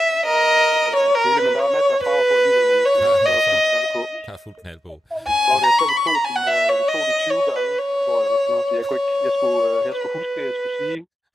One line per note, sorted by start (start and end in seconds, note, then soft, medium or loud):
0.00 0.26 E5 medium
0.25 0.88 A#4 medium
0.25 0.91 D#5 medium
0.96 1.17 C#5 medium
1.15 1.37 A#4 medium
1.38 1.59 B4 medium
1.59 2.01 C#5 medium
2.04 2.83 B4 medium
2.85 3.26 C#5 medium
3.26 4.06 D#5 medium
5.28 5.62 G#5 medium
5.64 5.79 A#5 medium
5.79 5.91 C#6 medium
5.89 5.99 B5 medium
5.97 6.07 C#6 medium
6.07 6.15 B5 medium
6.15 6.25 A#5 medium
6.24 6.35 G#5 medium
6.36 6.47 F#5 medium
6.47 6.68 E5 medium
6.69 6.89 C#5 medium
6.88 7.32 D#5 medium
7.30 7.54 C#5 medium
7.56 7.80 B4 medium
7.79 8.83 C#5 medium
8.84 9.97 C#5 medium
10.01 10.95 B4 soft